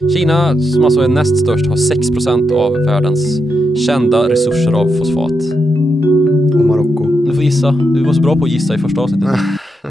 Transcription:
0.00 0.20 G2 medium
0.00 0.12 D3 medium
0.00 0.22 F#4 medium
0.21 0.95 D3 medium
0.47 0.71 B3 medium
0.73 0.96 B3 medium
0.73 0.96 F#4 loud
0.99 2.71 G2 medium
1.24 1.65 F#4 medium
1.49 1.90 D3 medium
1.75 2.15 F#4 medium
1.99 2.39 B3 medium
2.26 2.65 F#4 medium
2.50 2.75 B4 loud
2.75 4.47 D3 loud
3.00 3.40 F#4 medium
3.25 3.65 A3 medium
3.50 3.90 F#4 medium
3.76 4.16 B3 medium
4.01 4.41 F#4 medium
4.27 4.51 B4 loud
4.51 5.48 E3 loud
4.77 5.17 G4 loud
5.02 5.41 B3 medium
5.27 5.52 G4 medium
5.51 6.25 D#3 loud
5.76 6.01 C#4 medium
6.02 6.25 C#4 medium
6.02 6.25 F#4 loud
6.27 7.26 D3 medium
6.52 6.93 F4 loud
6.79 7.20 A3 medium
7.04 7.29 F4 medium
7.30 8.03 C#3 loud
7.55 7.78 B3 medium
7.79 8.02 B3 medium
7.79 8.03 E4 loud
8.04 9.57 E3 loud
8.31 8.72 D4 medium
8.57 8.98 G3 medium
8.83 9.25 D4 medium
9.07 9.50 G3 medium
9.34 9.57 D4 medium

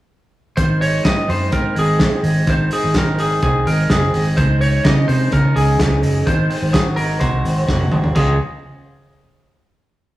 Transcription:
0.57 0.98 G#1 loud
0.57 1.28 D#3 medium
0.57 0.80 C5 medium
0.57 kick loud
0.57 closed hi-hat medium
0.81 1.75 G#3 medium
0.81 1.06 C#5 medium
0.81 open hi-hat medium
1.04 1.25 G#2 medium
1.04 1.51 C4 medium
1.04 1.30 D#5 loud
1.04 kick loud
1.04 snare loud
1.04 closed hi-hat medium
1.28 1.49 F#2 medium
1.28 2.47 D#3 medium
1.28 1.52 C5 medium
1.28 open hi-hat medium
1.52 1.73 G#2 medium
1.52 1.99 C4 medium
1.52 1.77 A#4 medium
1.52 kick loud
1.52 closed hi-hat medium
1.76 2.07 G#1 medium
1.76 2.22 G#3 medium
1.76 2.22 G#4 medium
1.76 open hi-hat medium
1.99 2.94 C4 medium
1.99 kick loud
1.99 snare loud
1.99 closed hi-hat medium
2.23 2.44 G#1 medium
2.23 2.72 G#3 medium
2.23 open hi-hat medium
2.47 2.68 G#1 medium
2.47 3.18 D#3 medium
2.47 2.73 C5 medium
2.47 kick loud
2.47 closed hi-hat medium
2.71 3.66 G#3 medium
2.71 2.97 G#4 medium
2.71 open hi-hat medium
2.84 3.40 G#1 medium
2.94 3.42 C4 medium
2.94 3.21 A#4 medium
2.94 kick loud
2.94 snare loud
2.94 closed hi-hat medium
3.18 4.37 D#3 medium
3.18 3.42 G#4 medium
3.18 open hi-hat medium
3.43 3.63 C2 medium
3.43 3.88 C4 medium
3.43 3.67 G#4 medium
3.43 kick medium
3.43 closed hi-hat medium
3.67 3.87 G#1 medium
3.67 4.13 G#3 medium
3.67 3.91 A#4 medium
3.67 open hi-hat medium
3.90 4.10 F#1 medium
3.90 4.42 C4 medium
3.90 4.24 G#4 medium
3.90 kick loud
3.90 snare loud
3.90 closed hi-hat medium
4.14 4.34 G#1 medium
4.14 4.60 G#3 medium
4.14 open hi-hat medium
4.37 4.78 C#2 loud
4.37 5.08 D#3 medium
4.37 4.59 C5 loud
4.37 kick loud
4.37 closed hi-hat medium
4.61 5.55 G#3 medium
4.61 4.85 C#5 medium
4.61 open hi-hat medium
4.85 5.05 C#3 medium
4.85 5.31 C#4 medium
4.85 5.09 D#5 loud
4.85 kick loud
4.85 snare loud
4.85 closed hi-hat medium
5.08 5.29 C3 medium
5.08 6.25 D#3 medium
5.08 5.32 C5 loud
5.08 open hi-hat medium
5.32 5.52 C#3 loud
5.32 5.79 C#4 medium
5.32 5.57 A#4 medium
5.32 kick medium
5.32 closed hi-hat medium
5.55 5.76 C#2 medium
5.55 6.02 G#3 medium
5.55 6.29 G#4 medium
5.55 open hi-hat medium
5.79 6.00 C#2 medium
5.79 6.32 C#4 medium
5.79 kick medium
5.79 snare loud
5.79 closed hi-hat medium
6.03 6.23 F#1 medium
6.03 6.76 G#3 medium
6.03 open hi-hat medium
6.26 6.47 G#1 loud
6.26 8.15 D#3 medium
6.26 6.75 C5 loud
6.26 kick loud
6.26 closed hi-hat medium
6.49 7.44 C4 medium
6.49 open hi-hat medium
6.62 7.18 G#1 medium
6.73 7.20 F#4 medium
6.73 6.80 G#4 medium
6.73 kick loud
6.73 snare loud
6.73 closed hi-hat medium
6.96 8.15 G#3 medium
6.96 7.19 A#4 medium
6.96 open hi-hat medium
7.20 7.41 C2 medium
7.20 7.67 F#4 medium
7.20 7.65 C5 medium
7.20 kick medium
7.20 closed hi-hat medium
7.45 7.65 G#1 medium
7.45 7.90 C4 medium
7.45 open hi-hat medium
7.68 7.89 F#1 medium
7.68 8.17 F#4 medium
7.68 kick loud
7.68 snare medium
7.80 high tom medium
7.91 8.12 G#1 medium
7.91 8.15 C4 medium
7.91 mid tom medium
8.04 floor tom medium
8.15 8.38 C#2 medium
8.15 8.34 G#3 medium
8.15 8.35 C#4 medium
8.15 8.35 F4 medium
8.15 8.38 G#4 medium
8.15 kick medium
8.15 crash medium

